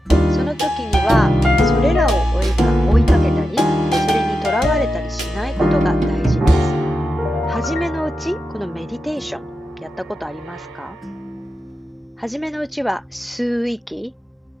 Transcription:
0.10 D#2 D#3 G3 D4 F4, kick, ride
0.59 G#5, hi-hat pedal, ride
0.93 G5, kick, ride
1.09 C2 D#3 G3 D4 F4, hi-hat pedal
1.42 F5, ride
1.58 A#1 D3 A#3 B3 G#4, kick, ride
1.95 D#5
2.08 G#5, hi-hat pedal, ride
2.42 snare, ride
2.58 D3 A#3 B3 F4, ride
2.91 D2
3.08 D#2 D#3 G3 D4 F4, kick, ride
3.57 D#3 G3 D4 F4 G#5, hi-hat pedal, ride
3.91 G5, snare, ride
4.08 G5, hi-hat pedal, ride
4.45 F5, ride
4.62 A#1 D#5, kick, ride
5.19 hi-hat pedal, ride
5.59 D#3 G3 D4 F4
5.81 high tom
6.02 high tom
6.24 D2, floor tom
6.41 D#2
6.45 D#2 D3 F4, kick, crash
6.53 G4
6.95 cymbal swell
7.18 A#4
7.25 D5
7.34 F5
7.43 A#5
7.53 D6
7.64 F6
7.76 A#6

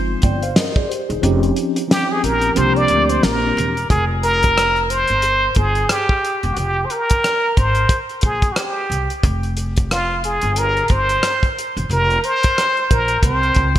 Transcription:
Already playing: G1 F3 G#3 C4 D#4 F4
0.22 G1 D5 G5, kick, closed hi-hat
0.43 C5 F5, closed hi-hat
0.56 A#4 D#5, snare, closed hi-hat
0.76 G#4 D5, kick
0.89 G4 C5, closed hi-hat
1.09 E1 D#4 G#4, closed hi-hat
1.21 F1 F3 C4 C#4 D#4 G4, closed hi-hat
1.43 closed hi-hat
1.56 closed hi-hat
1.76 closed hi-hat
1.88 F3 C4 C#4 D#4 G4, snare, closed hi-hat
2.11 G#4
2.23 A#1 A#4, closed hi-hat
2.41 closed hi-hat
2.55 C2 F3 A#3 C4 D4 G4 C5, closed hi-hat
2.76 D5, closed hi-hat
2.88 D2, closed hi-hat
3.09 C5, closed hi-hat
3.23 A#1 A#4, snare, closed hi-hat
3.57 E1, closed hi-hat
3.77 closed hi-hat
3.90 F1 G#4, kick, closed hi-hat
4.23 A#4, closed hi-hat
4.43 kick, closed hi-hat
4.58 cross-stick, closed hi-hat
4.76 closed hi-hat
4.90 C5, closed hi-hat
5.08 G1, closed hi-hat
5.22 closed hi-hat
5.55 G1 G#4, kick, closed hi-hat
5.75 closed hi-hat
5.89 G4, cross-stick, closed hi-hat
6.09 kick
6.25 closed hi-hat
6.43 E1, closed hi-hat
6.52 F#4
6.57 F1 G4, closed hi-hat
6.85 C5
6.90 A#4, closed hi-hat
7.10 kick, closed hi-hat
7.24 cross-stick, closed hi-hat
7.57 G#1 C5, kick, closed hi-hat
7.75 closed hi-hat
7.89 kick, closed hi-hat
8.09 closed hi-hat
8.21 A#1 G#4, kick, closed hi-hat
8.42 kick, closed hi-hat
8.52 F#4, cross-stick
8.56 G4, closed hi-hat
8.90 C2, closed hi-hat
9.10 closed hi-hat
9.23 F1, kick, closed hi-hat
9.43 closed hi-hat
9.57 closed hi-hat
9.77 kick, closed hi-hat
9.91 F4, cross-stick, closed hi-hat
10.24 G#4, closed hi-hat
10.41 G1, closed hi-hat
10.56 A#4, closed hi-hat
10.77 closed hi-hat
10.88 G1 C5, kick, closed hi-hat
11.09 closed hi-hat
11.23 cross-stick, closed hi-hat
11.43 kick, closed hi-hat
11.59 closed hi-hat
11.77 E1, closed hi-hat
11.89 F1 A#4, closed hi-hat
12.10 closed hi-hat
12.24 C5, closed hi-hat
12.43 kick, closed hi-hat
12.58 cross-stick, closed hi-hat
12.77 closed hi-hat
12.91 A#1 A#4, kick, closed hi-hat
13.08 closed hi-hat
13.23 C2 C4 C5, kick, closed hi-hat
13.43 closed hi-hat
13.55 C#2, kick, closed hi-hat

